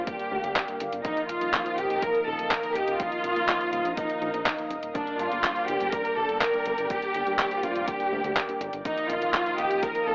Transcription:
Already playing: analog synth pad A#4 D5 F5 D6
0.07 tine electric piano G2 G3 A#3 D4 A#4, violin section G4, kick, closed hi-hat
0.19 closed hi-hat
0.32 analog synth bass D2, tine electric piano G2 G3 A#3 D4 A#4
0.44 analog synth bass D2, closed hi-hat
0.56 kick, clap, closed hi-hat
0.68 tine electric piano G2 G3 A#3 D4 A#4, closed hi-hat
0.80 analog synth bass G1, closed hi-hat
0.93 analog synth bass G1, closed hi-hat
1.05 tine electric piano F3 A#3 D#4 A#4, violin section D#4, analog synth pad D#5 D#6, kick, closed hi-hat
1.17 closed hi-hat
1.29 analog synth bass D#1, violin section F4, closed hi-hat
1.41 analog synth bass D#1, tine electric piano F3 A#3 D#4 A#4, closed hi-hat
1.54 kick, clap, closed hi-hat
1.66 tine electric piano F3 A#3 D#4 C5, closed hi-hat
1.78 analog synth bass D#1, violin section G4, closed hi-hat
1.90 analog synth bass D#1, closed hi-hat
2.02 tine electric piano F3 A#3 D#4 A#4, violin section A#4, kick, closed hi-hat
2.15 closed hi-hat
2.27 analog synth bass D#1, tine electric piano F3 A#3 D#4 A#4, violin section A4
2.39 analog synth bass D#1, closed hi-hat
2.51 violin section A#4, kick, clap, closed hi-hat
2.63 tine electric piano F3 A#3 D#4 A#4, closed hi-hat
2.75 analog synth bass D#1, violin section G4, closed hi-hat
2.88 analog synth bass D#1, closed hi-hat
3.00 tine electric piano F3 A#3 D#4 A#4, violin section F4, kick, closed hi-hat
3.12 closed hi-hat
3.24 analog synth bass D#1, closed hi-hat
3.36 analog synth bass D#1, tine electric piano F3 A#3 D#4 A#4, closed hi-hat
3.49 kick, clap, closed hi-hat
3.61 tine electric piano F3 A#3 D#4 C5, closed hi-hat
3.73 analog synth bass D#1, closed hi-hat
3.85 analog synth bass A#1, closed hi-hat
3.97 tine electric piano F3 A#3 D#4 A#4, violin section D#4, kick, closed hi-hat
4.10 closed hi-hat
4.22 analog synth bass A#1, tine electric piano F3 A#3 D#4 A#4, closed hi-hat
4.34 analog synth bass A#1, closed hi-hat
4.46 kick, clap, closed hi-hat
4.58 tine electric piano F3 A#3 D#4 A#4, closed hi-hat
4.71 analog synth bass D#1, closed hi-hat
4.83 analog synth bass D#1, closed hi-hat
4.95 tine electric piano G2 G3 A#3 D4 A#4, violin section D4, analog synth pad D5 G5 D6, kick, closed hi-hat
5.07 closed hi-hat
5.19 analog synth bass G1, violin section F4, closed hi-hat
5.32 analog synth bass G1, tine electric piano G2 G3 A#3 D4 A#4, closed hi-hat
5.44 kick, clap, closed hi-hat
5.56 tine electric piano G2 G3 A#3 D4 C5, closed hi-hat
5.68 analog synth bass G1, violin section G4, closed hi-hat
5.80 analog synth bass G1, closed hi-hat
5.92 tine electric piano G2 G3 A#3 D4 A#4, violin section A#4, kick, closed hi-hat
6.05 closed hi-hat
6.17 analog synth bass G1, tine electric piano G2 G3 A#3 D4 A#4, violin section A4
6.29 analog synth bass G1, closed hi-hat
6.41 violin section A#4, kick, clap, closed hi-hat
6.54 tine electric piano G2 G3 A#3 D4 A#4, closed hi-hat
6.66 analog synth bass G1, closed hi-hat
6.78 analog synth bass G1, closed hi-hat
6.90 tine electric piano G2 G3 A#3 D4 A#4, violin section G4, kick, closed hi-hat
7.02 closed hi-hat
7.14 analog synth bass G1, closed hi-hat
7.27 analog synth bass G1, tine electric piano G2 G3 A#3 D4 A#4, closed hi-hat
7.39 violin section G4, kick, clap, closed hi-hat
7.51 tine electric piano G2 G3 A#3 D4, closed hi-hat
7.63 analog synth bass G1, violin section F4, closed hi-hat
7.75 analog synth bass F1, closed hi-hat
7.88 tine electric piano G2 G3 A#3 D4 A#4, violin section G4, kick, closed hi-hat
8.00 closed hi-hat
8.12 analog synth bass D2, tine electric piano G2 G3 A#3 D4 A#4
8.24 analog synth bass D2, closed hi-hat
8.36 kick, clap, closed hi-hat
8.49 tine electric piano G2 G3 A#3 D4 A#4, closed hi-hat
8.61 analog synth bass G1, closed hi-hat
8.73 analog synth bass G1, closed hi-hat
8.85 tine electric piano F3 A#3 D#4 A#4, violin section D#4, analog synth pad A#4 D#5 F5 D#6, kick, closed hi-hat
8.97 closed hi-hat
9.10 analog synth bass D#1, violin section F4, closed hi-hat
9.22 analog synth bass D#1, tine electric piano F3 A#3 D#4 A#4, closed hi-hat
9.34 kick, clap, closed hi-hat
9.46 tine electric piano F3 A#3 D#4, closed hi-hat
9.58 analog synth bass D#1, violin section G4, closed hi-hat
9.71 analog synth bass D#1, closed hi-hat
9.83 tine electric piano F3 A#3 D#4 A#4, violin section A#4, kick, closed hi-hat
9.95 closed hi-hat
10.07 analog synth bass D#1, tine electric piano F3 A#3 D#4 A#4, violin section A4

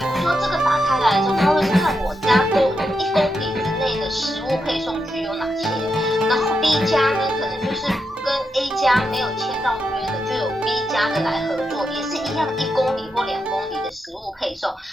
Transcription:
Already playing: guzheng E3
0.00 guzheng C3, pipa C5, dizi C6
0.04 horsehead fiddle C5, xiao C5
0.27 dizi D6
0.31 xiao D5, pipa D5
0.54 xiao D5, dizi D6
0.59 horsehead fiddle D5, pipa D5
0.99 xiao A4, pipa A4
1.11 guzheng G3, xiao G4, horsehead fiddle G4, pipa G4, dizi G5
1.20 dizi A5
1.26 xiao G4, horsehead fiddle G4, pipa G4, dizi G5
1.34 xiao E4
1.42 xiao G4
1.68 pipa A4, horsehead fiddle A4, xiao A4, dizi A5
2.23 guzheng A2, pipa A4, horsehead fiddle A4, xiao A4, dizi A5
2.51 pipa G4, horsehead fiddle G4, xiao G4, dizi G5
2.59 xiao E4, dizi G4
2.64 xiao G4, dizi A4
2.69 dizi C5 D5
2.77 pipa G4, horsehead fiddle G4, dizi E5
2.81 xiao G4, dizi G5
3.35 guzheng A2, pipa A4, horsehead fiddle A4, xiao A4
3.39 dizi A5
3.65 guzheng E3
3.94 guzheng A3
4.22 xiao D4, horsehead fiddle D4, pipa D4, dizi D5
4.50 guzheng E3, xiao E4, horsehead fiddle E4, pipa E4, dizi E5
4.59 dizi D5
4.66 pipa E4, horsehead fiddle E4, xiao E4, dizi E5
4.95 pipa D4, xiao D4, dizi D5
5.08 pipa E4, xiao E4, horsehead fiddle E4, dizi E5
5.37 xiao E4, dizi E5
5.63 guzheng A2, xiao A4, pipa A4, horsehead fiddle A4, dizi A5
5.71 pipa A4, xiao C5
5.77 xiao A4, pipa A4
5.88 pipa A4
5.93 guzheng E3, pipa A4
6.04 pipa A4
6.11 pipa A4
6.21 guzheng A3, pipa A4
6.45 pipa G4, dizi G5
6.64 dizi C6
6.71 guzheng A2, xiao A4, horsehead fiddle A4, pipa A4, dizi A5
7.13 xiao G4, pipa G4, dizi G5
7.27 xiao A4, horsehead fiddle A4, pipa A4, dizi A5
7.50 xiao C5
7.57 xiao A4, dizi A5
7.83 dizi C6
7.91 dizi D6
7.98 dizi C6
8.09 dizi D6
8.15 horsehead fiddle C5, xiao C5, pipa C5, dizi C6
8.69 xiao G4, horsehead fiddle G4, pipa G4, dizi G5
8.89 xiao C5, dizi C6
8.96 guzheng A2, xiao A4, horsehead fiddle A4, pipa A4, dizi A5
9.37 xiao G4, pipa G4 A4
9.42 dizi G5
9.53 xiao A4, pipa A4, horsehead fiddle A4, dizi A5
9.80 pipa G4, xiao G4, dizi G5
10.08 guzheng A2, pipa A4, horsehead fiddle A4, xiao A4, dizi A5
10.48 xiao G4, dizi G5
10.62 pipa A4, xiao A4, horsehead fiddle A4, dizi A5
10.89 xiao D4, pipa D4, dizi D5
11.11 pipa G4
11.15 guzheng E3, xiao E4, pipa E4, horsehead fiddle E4, dizi E5
11.57 pipa C4, xiao C5, dizi C5
11.70 pipa D4, horsehead fiddle D4, xiao D4
11.74 dizi D5
11.79 pipa D4
11.87 pipa D4
11.95 pipa D4
12.03 pipa D4
12.11 pipa D4, xiao E4
12.16 pipa D4, dizi E5
12.26 guzheng A2, xiao A4, pipa A4, horsehead fiddle A4, dizi A5
12.58 guzheng E3
12.87 guzheng A3
13.14 xiao G4, pipa G4, dizi G5
13.45 pipa A4, xiao A4, dizi A5
13.72 pipa G4, dizi G5

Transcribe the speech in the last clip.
他，会是看我家公一公里之内的食物配送区有哪些，然后 B 家呢，可能就是 跟 A 家没有签到约的，就有 B 家的来合作，也是一样一公里或两公里的食物配送，